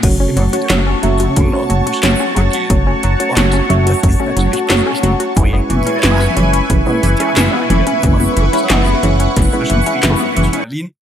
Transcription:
<<
  \new Staff \with { instrumentName = "Analog synth pad" } { \time 4/4 \key fis \minor \tempo 4 = 90 << { <fis' cis'' cis'''>1~ | <fis' cis'' cis'''>1 | <e' b' cis'''>1~ | <e' b' cis'''>1 | } \\ { a''1~ | a''1 | gis''1 | fis''1 | } >> }
  \new Staff \with { instrumentName = "FM electric piano" } { \time 4/4 \key fis \minor <a cis' fis' cis''>16 <a cis' fis' cis''>8 <a cis' fis' cis''>16 <a cis' fis' cis''>8 <a cis' fis' e''>8 <a cis' fis' cis''>16 <a cis' fis' cis''>8 <a cis' fis' fis''>16 <a cis' fis' cis''>16 r16 <a cis' fis' cis''>8 | <a cis' fis' cis''>16 <a cis' fis' cis''>8 <a cis' fis' cis''>16 <a cis' fis' cis''>8 <a cis' fis' e''>8 <a cis' fis' cis''>16 <a cis' fis' cis''>8 <a cis' fis' fis''>16 <a cis' fis' cis''>16 r16 <a cis' fis' cis''>8 | <gis cis' e' b'>16 <gis cis' e' b'>8 <gis cis' e' b'>16 <gis cis' e' b'>8 <gis cis' e' cis''>8 <gis cis' e' b'>16 <gis cis' e' b'>8 <gis cis' e' e''>16 <gis cis' e' b'>16 r16 <gis cis' e' b'>8 | <gis cis' e' b'>16 <gis cis' e' b'>8 <gis cis' e' b'>16 <gis cis' e' b'>8 <gis cis' e' cis''>8 <gis cis' e' b'>16 <gis cis' e' b'>8 <gis cis' e' e''>16 <gis cis' e' b'>16 r16 <gis cis' e' b'>8 | }
  \new Staff \with { instrumentName = "Synth arpeggio sound" } { \clef bass \time 4/4 \key fis \minor fis16 cis'16 fis16 fis'16 fis16 cis'16 fis16 fis'16 fis16 cis'16 fis16 fis'16 fis16 cis'16 fis16 fis'16 | fis16 cis'16 fis16 fis'16 fis16 cis'16 fis16 fis'16 fis16 cis'16 fis16 fis'16 fis16 cis'16 fis16 fis'16 | e16 b16 e16 cis'16 e16 b16 e16 cis'16 e16 b16 e16 cis'16 e16 b16 e16 cis'16 | e16 b16 e16 cis'16 e16 b16 e16 cis'16 e16 b16 e16 cis'16 e16 b16 e16 cis'16 | }
  \new Staff \with { instrumentName = "Analog synth bass" } { \clef bass \time 4/4 \key fis \minor fis,,8 fis,,8 fis,,8 fis,,8 fis,,8 fis,,8 fis,,8 fis,,8 | fis,,8 fis,,8 fis,,8 fis,,8 fis,,8 fis,,8 fis,,8 fis,,8 | fis,,8 fis,,8 fis,,8 fis,,8 fis,,8 fis,,8 fis,,8 fis,,8 | fis,,8 fis,,8 fis,,8 fis,,8 fis,,8 fis,,8 fis,,8 fis,,8 | }
  \new DrumStaff \with { instrumentName = "Drums" } \drummode { \time 4/4 <cymc hh bd>8 hh16 hh16 <hc hh sn>8 hh16 hh16 <hh bd>8 hh16 hh16 <hc hh sn>8 hh16 hh16 | <hh bd>8 hh16 hh16 <hc hh sn>8 hh16 hh16 <hh bd>8 hh16 hh16 <hc hh sn>8 hh16 hh16 | <hh bd>8 hh16 hh16 <hc hh sn>8 hh16 hh16 <hh bd>8 hh16 hh16 <hc hh sn>8 hh16 hh16 | <hh bd>8 hh16 hh16 <hc hh sn>8 hh16 hh16 <hh bd sn>8 hh16 hh16 <hc hh sn>8 hh16 hh16 | }
>>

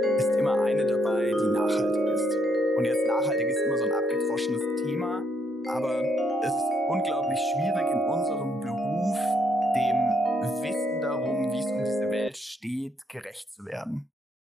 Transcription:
\new Staff \with { instrumentName = "Vibraphone" } { \time 4/4 \key aes \major \tempo 4 = 117 << { c''8 bes'8 aes'8 ges'8 f'8 ees'8 ees''8. des''16~ | des''16 c''16 bes'16 c''16 bes'8. des''16 des''8 bes'8 aes'8 bes'8 | ais'4 b'2 c''16 dis''16 des''16 dis''16 | f''16 g''16 f''16 ees''16 des''8. f''16 f''8. ees''16 des''4 |
r8. f''16 ees''8. ges''16 ges''8. f''16 f''8. ees''16~ | ees''8. des''16 b'8. dis''16 ees''8. c''16 aes'8. c''16 | } \\ { <aes des' ges'>1 | <ees' ges'>1 | <b dis' fis'>4 <b dis' fis'>2. | <des' ees' f'>2. <des' ees' f'>4 |
<aes des' bes'>1 | <b dis' ais'>2 <aes c' bes'>2 | } >> }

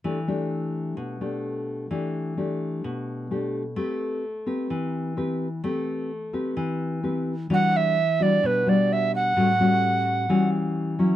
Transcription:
<<
  \new Staff \with { instrumentName = "Recorder" } { \time 4/4 \key e \minor \tempo 4 = 129 r1 | r1 | r1 | r1 |
fis''8 e''4 d''8 b'8 d''8 e''8 fis''8~ | fis''2~ fis''8 r4. | }
  \new Staff \with { instrumentName = "Nylon-string guitar" } { \time 4/4 \key e \minor << { <a d' g'>8 <a d' g'>2 <a d' g'>4. | <a d' g'>4 <a d' g'>2 <a d' g'>8 r8 | <c' g' b'>4 r8 <c' g' b'>4. <c' g' b'>8 r8 | <c' g' b'>4 r8 <c' g' b'>4. <c' g' b'>8 r8 |
<g d' fis'>4 r8 <g d' fis'>4 <g d' fis'>4. | <g cis' fis'>8 <g cis' fis'>4. <g cis' fis'>4. <fis cis' e'>8 | } \\ { e2 b,2 | e2 b,2 | a2 e2 | a2 e2 |
e2 b,2 | a,2 e2 | } >> }
>>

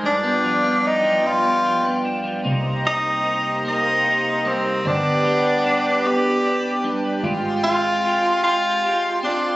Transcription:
<<
  \new Staff \with { instrumentName = "Analog synth pad" } { \time 6/8 \key c \minor \tempo 4. = 50 <f' b' d'' g''>2. | <g' c'' ees'' bes''>2. | <g' b' d'' b''>2. | <aes f' g'' c'''>2. | }
  \new Staff \with { instrumentName = "Tenor saxophone" } { \time 6/8 \key c \minor d'4 ees'8 f'4 r8 | r8 ees'4 ees'4 c'8 | d'4. g'4 r8 | r8 f'4 f'4 d'8 | }
  \new Staff \with { instrumentName = "French horn section" } { \time 6/8 \key c \minor r2. | bes2. | b2 r8 d'8 | f'2. | }
  \new Staff \with { instrumentName = "Clean electric guitar" } { \time 6/8 \key c \minor g,16 b16 f16 b8 f16 g,16 b16 f16 b16 d'16 f16 | <c ees'>8 g8 ees'8 bes8 ees'8 g8 | <g, d'>8 g8 d'8 b8 d'8 g8 | <aes g'>8 c'8 g'8 f'8 g'8 c'8 | }
  \new Staff \with { instrumentName = "Fingered electric bass" } { \clef bass \time 6/8 \key c \minor r2. | c,2. | g,,2. | aes,,2. | }
>>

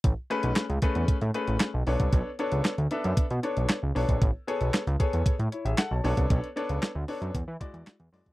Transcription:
<<
  \new Staff \with { instrumentName = "Grand piano" } { \time 4/4 \key a \major \tempo 4 = 115 << { r1 | r1 | r2 r8 <e' cis''>16 <gis' e''>16 <a' fis''>16 <cis'' a''>8 r16 | r1 | } \\ { r8 <a cis' gis' b'>8 r8 <a cis' gis' b'>8 r8 <a cis' gis' b'>8 r8 <b d' a' cis''>8~ | <b d' a' cis''>8 <b d' a' cis''>8 r8 <b d' a' e''>8 r8 <b d' a' cis''>8 r8 <b d' a' cis''>8 | r8 <b gis' a' cis''>8 r8 <b gis' a' cis''>8 r4. <b d' a' cis''>8~ | <b d' a' cis''>8 <b d' a' cis''>8 r8 <b d' a' cis''>8 r8 <gis e' fis' d''>8 r8 <gis e' fis' d''>8 | } >> }
  \new Staff \with { instrumentName = "Analog synth bass" } { \clef bass \time 4/4 \key a \major a,,16 r8 b,,16 r16 cis,16 r16 e,16 a,16 a,16 r16 a,,16 r16 b,,16 b,,16 c,16 | b,,16 r8 cis,16 r16 d,16 r16 fis,16 b,16 b,16 r16 b,,16 r16 cis,16 b,,16 bes,,16 | a,,16 r8 b,,16 r16 cis,16 r16 e,16 a,16 a,16 r16 a,,16 r16 b,,16 b,,16 c,16 | b,,16 r8 cis,16 r16 d,16 r16 fis,16 e,16 e16 r16 e,16 r16 e,16 fis,16 f,16 | }
  \new DrumStaff \with { instrumentName = "Drums" } \drummode { \time 4/4 <hh bd>8 hh16 hh16 <hc hh sn>16 hh16 <hh bd>16 hh16 <hh bd>16 hh16 hh16 hh16 <hc hh sn>8 hho16 <hh bd>16 | <hh bd>8 hh16 hh16 <hc hh sn>16 hh16 hh16 hh16 <hh bd>16 hh16 hh16 hh16 <hc hh sn>8 hho16 <hh bd>16 | <hh bd>8 hh16 hh16 <hc hh sn>16 hh16 <hh bd>16 hh16 <hh bd>16 hh16 hh16 hh16 <hc hh sn>8 hho16 <hh bd>16 | <hh bd>16 hh16 hh16 hh16 <hc hh sn>8 hho16 hh16 <hh bd>8 <hh bd>16 hh16 <hc hh sn>16 hh16 hho16 <hh bd>16 | }
>>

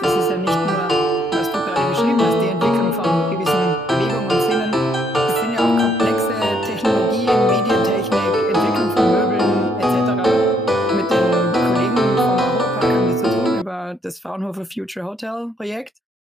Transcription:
<<
  \new Staff \with { instrumentName = "Harpsichord" } { \time 4/4 \key d \minor \tempo 4 = 70 << { f''8 e''8 f''8 g''8 a''8 e''4. | f''8 g''16 a''16 f''16 g''16 a''16 g''16 f''16 e''16 f''16 g''16 a''8 bes''16 a''16 | a''8 a'16 d''16 c''8 b'16 a'16 gis'16 f'16 e'8 f'8 gis'8 | a'8 b'8 c''8 b'8 a'8 b'8 a'4 | } \\ { f'8 d'16 g'16 f'8 e'16 d'16 cis'16 bes16 a8 bes8 cis'8 | d'8 e'8 f'8 e'8 d'8 e'8 d'4 | c'8 b8 c'8 d'8 e'8 b4. | c'8 d'16 e'16 c'16 d'16 e'16 d'16 c'16 b16 c'16 d'16 e'8 f'16 e'16 | } >> }
  \new Staff \with { instrumentName = "Harpsichord" } { \clef bass \time 4/4 \key d \minor d8 e8 d4 cis8 e8 cis8 e8 | d8 c8 d8 c8 d8 bes,8 a,8 g,8 | a,8 b,8 a,8 g,8 gis,8 a,8 gis,8 b,8 | a,8 g,8 a,8 b,8 c4 b,8 a,8 | }
>>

